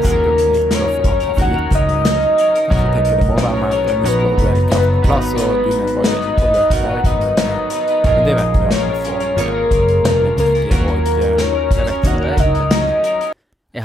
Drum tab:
HH |x-xxx-xxx-xxxxxx|x-xxx-xxx-xxx-xx|x-xxxxxxx-xxx-xx|x-xxx-xxx-xxx-xx|
SD |----o-------o---|----o-------o---|----o-------o---|----o-------o---|
BD |o-----o-o-o-----|o--o------o---o-|------o-o-o-----|o--o------o-----|

HH |xxxxx-xxx-xxxxxx|
SD |----o-------o---|
BD |o-----o-o-o-----|